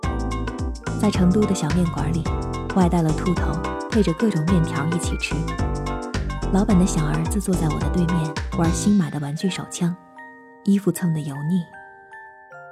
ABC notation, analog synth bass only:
X:1
M:4/4
L:1/16
Q:"Swing 16ths" 1/4=108
K:Am
V:1 name="Analog synth bass" clef=bass
A,,,4 z2 A,,,2 G,,,3 z G,,,2 F,,,2 | F,,,4 z2 G,,,2 C,,3 z4 z | A,,,4 z2 A,,,2 G,,,3 z G,,,2 F,,,2 | F,,,4 z2 G,,,2 C,,3 z2 C,, A,,,2 |
z16 |]